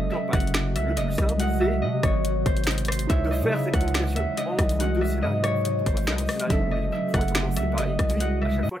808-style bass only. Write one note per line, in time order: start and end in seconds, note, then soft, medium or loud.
0.00 0.10 F#1 loud
0.33 0.77 F#1 loud
0.76 0.98 C#2 loud
0.97 1.17 F#1 loud
1.18 1.84 C2 loud
1.82 2.02 C3 medium
2.03 2.44 G#1 loud
2.46 3.07 G#1 loud
3.10 3.43 C#2 loud
3.42 3.72 C#3 loud
3.74 4.18 C#2 loud
4.16 4.26 D#2 loud
4.59 5.24 C2 loud
5.23 5.83 G#2 loud
5.86 6.09 G#1 loud
6.08 6.28 C2 loud
6.50 6.91 F#1 loud
7.14 7.58 F#1 loud
7.57 7.79 C#2 loud
7.78 7.98 F#1 loud
7.99 8.64 C2 loud
8.63 8.69 C3 loud